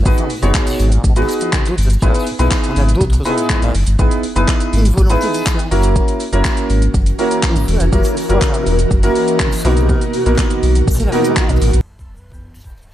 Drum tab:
HH |-xox-xox-xox-xox|-xox-xox-xox-xox|-xox-xox-xox-xox|-xox-xox-xox-xox|
SH |xxxxxxxxxxxxxxxx|xxxxxxxxxxxxxxxx|xxxxxxxxxxxxxxxx|xxxxxxxxxxxxxxxx|
CP |----x-------x---|----x-------x---|----x-------x---|----x-------x---|
BD |o---o---o---o---|o---o---o---o---|o---o---o---o---|o---o---o---o---|

HH |-xox-xox-xox-xox|-xox-xox-xox-xox|
SH |xxxxxxxxxxxxxxxx|xxxxxxxxxxxxxxxx|
CP |----x-------x---|----x-------x---|
BD |o---o---o---o---|o---o---o---o---|